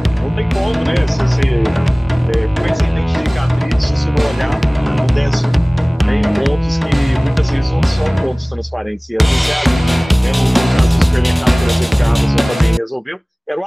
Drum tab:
CC |----------------|----------------|----------------|----------------|
HH |----------------|----------------|----------------|----------------|
SD |----o-----------|------------o---|----o-----------|------------o---|
T2 |----------o---oo|------------o---|----------o---oo|------------o---|
FT |oo----oooo-o--oo|o-o---ooo--o--oo|oo----oooo-o--oo|o-o---ooo--o--oo|
BD |o---o---o---o---|o---o---o---o---|o---o---o---o---|o---o---o---o---|

CC |----------------|x---------------|----------------|
HH |----------------|-xx-x-x-xxxxx-xx|xxxxxxxxxxx-xxxx|
SD |----o-----------|----o-o-----oo--|----oo------oo--|
T2 |----------------|----------------|----------------|
FT |oo----oo--------|----------------|----------------|
BD |o---o-----------|o---o---o-----o-|o---o---o-----o-|